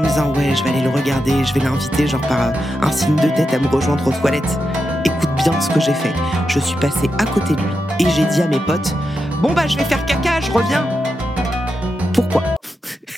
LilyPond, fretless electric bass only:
\new Staff \with { instrumentName = "Fretless electric bass" } { \clef bass \time 4/4 \key c \major \tempo 4 = 95 c,8. g,16 c8. a,,16 g,,4 d,8. b,,16 | c,8. g,16 c8. e,16 f,4 c,8. ees,16 | e,8. g,16 e8. e,16 f,4 c,8. fis,16 | g,8. d,16 g8. g,16 d,4 d,8 a,,16 b,,16 |
c,8. g,16 c8. bes,,16 b,,4 fis,8. des,16 | }